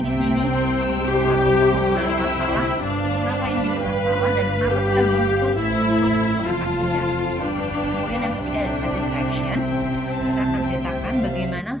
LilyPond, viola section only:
\new Staff \with { instrumentName = "Viola section" } { \time 3/4 \key c \major \tempo 4 = 63 c'4 g'4 e'4 | d'4 b'4 g'4 | e'4 f'4 d'4 | d'4 c'4. r8 | }